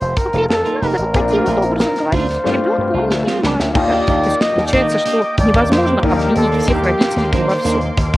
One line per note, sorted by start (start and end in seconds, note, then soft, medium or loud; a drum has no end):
0.00 0.13 F1 medium
0.00 1.10 A#3 medium
0.00 1.10 C4 medium
0.00 1.11 D#4 medium
0.00 1.11 G4 medium
0.00 0.19 C5 medium
0.00 closed hi-hat soft
0.17 0.48 A#4 medium
0.17 muted clean electric guitar stroke soft
0.17 kick medium
0.17 closed hi-hat medium
0.33 0.46 F1 medium
0.33 0.44 A#3 medium
0.33 0.44 D#4 medium
0.33 0.43 F4 medium
0.33 closed hi-hat soft
0.49 0.62 F2 medium
0.49 0.83 A4 medium
0.49 muted clean electric guitar stroke soft
0.49 snare loud
0.65 0.79 A#3 medium
0.65 0.79 D#4 medium
0.65 0.79 F4 medium
0.65 closed hi-hat soft
0.81 0.94 F1 medium
0.81 0.92 A#3 medium
0.81 0.93 D#4 medium
0.81 0.93 G4 medium
0.81 1.78 A#4 medium
0.81 open hi-hat medium
0.98 1.14 A1 medium
0.98 muted clean electric guitar stroke soft
0.98 closed hi-hat medium
1.14 1.39 A#1 medium
1.14 2.42 A#3 medium
1.14 2.42 C4 medium
1.14 2.43 D4 medium
1.14 2.43 F4 medium
1.14 muted clean electric guitar stroke soft
1.14 kick loud
1.14 closed hi-hat medium
1.31 1.44 A3 medium
1.31 1.44 D4 medium
1.31 1.44 F4 medium
1.31 closed hi-hat soft
1.46 1.84 A#1 medium
1.46 1.57 A3 medium
1.46 1.58 D4 medium
1.46 1.58 F4 medium
1.46 closed hi-hat medium
1.62 muted clean electric guitar stroke soft
1.62 closed hi-hat soft
1.79 2.13 A#4 medium
1.79 snare loud
1.96 muted clean electric guitar stroke soft
1.96 snare soft
1.96 closed hi-hat soft
2.12 2.37 D2 medium
2.12 2.26 A3 medium
2.12 2.26 D4 medium
2.12 2.26 F4 loud
2.12 3.42 C5 medium
2.12 kick medium
2.12 open hi-hat medium
2.29 snare soft
2.29 closed hi-hat soft
2.44 2.58 G2 medium
2.44 2.58 G3 medium
2.44 3.72 A3 medium
2.44 3.72 C4 soft
2.44 2.59 C4 medium
2.44 3.73 D4 medium
2.44 3.73 F4 medium
2.44 2.59 F4 medium
2.44 snare soft
2.62 muted clean electric guitar stroke soft
2.78 2.90 G2 medium
2.78 muted clean electric guitar stroke soft
2.94 3.11 C2 medium
2.94 3.05 G3 soft
2.94 3.04 C4 medium
2.94 3.04 F4 medium
3.11 3.23 D2 medium
3.11 muted clean electric guitar stroke soft
3.11 snare medium
3.27 3.40 G3 medium
3.27 3.40 C4 medium
3.27 3.40 F4 medium
3.27 snare medium
3.43 3.55 C#2 medium
3.43 3.53 G3 medium
3.43 3.53 C4 medium
3.43 3.54 G4 medium
3.43 snare medium
3.60 3.72 D2 medium
3.60 snare medium
3.74 4.00 D#2 medium
3.74 5.98 A#3 medium
3.74 8.17 A#3 medium
3.74 5.98 D#4 medium
3.74 5.99 F4 medium
3.74 5.99 G4 medium
3.74 4.42 D5 medium
3.74 6.01 G5 medium
3.74 8.17 D6 medium
3.74 muted clean electric guitar stroke soft
3.74 kick loud
3.74 crash medium
3.92 4.05 A#3 medium
3.92 4.05 D4 medium
3.92 4.05 G4 medium
3.92 closed hi-hat soft
4.07 4.32 D#2 loud
4.07 4.18 A#3 medium
4.07 4.18 D4 medium
4.07 4.19 G4 medium
4.07 kick medium
4.07 closed hi-hat medium
4.23 muted clean electric guitar stroke soft
4.23 closed hi-hat soft
4.41 4.66 D#5 loud
4.41 snare loud
4.56 4.69 D#2 loud
4.56 muted clean electric guitar stroke medium
4.56 snare soft
4.66 4.75 D5 medium
4.72 4.97 D#3 medium
4.72 4.86 A#3 medium
4.72 4.86 D4 medium
4.72 4.86 G4 medium
4.72 5.38 D#5 loud
4.72 kick medium
4.72 closed hi-hat medium
4.89 muted clean electric guitar stroke medium
4.89 snare soft
4.89 closed hi-hat soft
5.05 5.18 A#3 medium
5.05 5.18 D4 medium
5.05 5.19 G4 medium
5.05 closed hi-hat medium
5.22 muted clean electric guitar stroke soft
5.22 closed hi-hat soft
5.37 5.71 D#2 medium
5.37 5.73 D5 medium
5.37 muted clean electric guitar stroke soft
5.37 kick medium
5.37 closed hi-hat medium
5.54 5.65 A#3 soft
5.54 5.65 D4 medium
5.54 5.64 G4 medium
5.54 kick medium
5.54 closed hi-hat soft
5.70 5.95 F2 medium
5.70 6.03 C5 medium
5.70 muted clean electric guitar stroke soft
5.70 snare loud
5.87 6.00 A#3 medium
5.87 6.00 D4 medium
5.87 6.00 G4 medium
5.87 closed hi-hat soft
6.02 6.27 D#2 medium
6.02 6.13 D#3 medium
6.02 8.17 A#3 medium
6.02 6.13 A#3 medium
6.02 8.17 D4 medium
6.02 8.17 D#4 medium
6.02 6.14 D#4 medium
6.02 8.17 G4 medium
6.02 6.34 A#4 medium
6.02 8.17 C6 medium
6.02 kick loud
6.02 open hi-hat medium
6.19 muted clean electric guitar stroke soft
6.19 snare soft
6.19 closed hi-hat medium
6.35 6.60 D#2 medium
6.35 6.70 A4 medium
6.35 muted clean electric guitar stroke soft
6.35 closed hi-hat medium
6.51 6.65 D#3 medium
6.51 6.65 A#3 medium
6.51 6.64 D4 medium
6.51 closed hi-hat soft
6.67 6.92 D#2 medium
6.67 6.78 D#3 medium
6.67 6.78 A#3 medium
6.67 6.79 D4 medium
6.67 7.33 G4 medium
6.67 kick medium
6.67 closed hi-hat medium
6.84 muted clean electric guitar stroke soft
6.84 closed hi-hat soft
7.01 snare loud
7.16 7.34 D#2 loud
7.16 muted clean electric guitar stroke soft
7.16 snare soft
7.16 closed hi-hat soft
7.33 7.46 D#3 medium
7.33 7.57 D#3 medium
7.33 7.46 A#3 medium
7.33 7.46 D4 medium
7.33 7.94 C5 medium
7.33 kick medium
7.33 closed hi-hat medium
7.49 muted clean electric guitar stroke soft
7.49 snare soft
7.49 closed hi-hat soft
7.65 7.89 D#2 loud
7.65 7.78 D#3 medium
7.65 7.78 A#3 medium
7.65 7.79 D4 medium
7.65 closed hi-hat medium
7.81 closed hi-hat soft
7.97 8.17 D#2 medium
7.97 muted clean electric guitar stroke soft
7.97 kick medium
7.97 closed hi-hat medium
8.14 8.17 D4 medium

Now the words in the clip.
но при этом не надо вот таким вот образом говорить. Ребенку он не понимает. Да? То есть получается, что невозможно обвинить всех родителей и во всем.